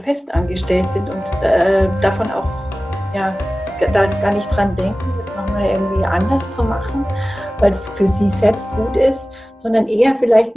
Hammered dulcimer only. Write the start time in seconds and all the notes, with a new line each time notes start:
0.61 G3 C4 D#4 G4
1.10 G3 C4 D#4 G4
1.58 G3 C4 D#4 G4
2.03 G3 C4 D#4 G4
2.23 G3 C4 D#4 G4
2.71 G3 C4 D#4 G4
3.19 G3 C4 D#4 G4
3.67 G3 C4 D#4 G4
4.11 G3 C4 D#4 G4
4.30 G3 C4 D#4 G4
4.78 F3 A#3 D4 F4
5.26 F3 A#3 D4 F4
5.74 F3 A#3 D4 F4
6.20 F3 A#3 D4 F4
6.40 F3 A#3 D4 F4
6.87 G3 C4 D#4 G4
7.35 G3 C4 D#4 G4
7.86 G3 C4 D#4 G4
8.30 G3 C4 D#4 G4
8.50 G3 C4 D#4 G4
8.71 G3 C4 D#4 G4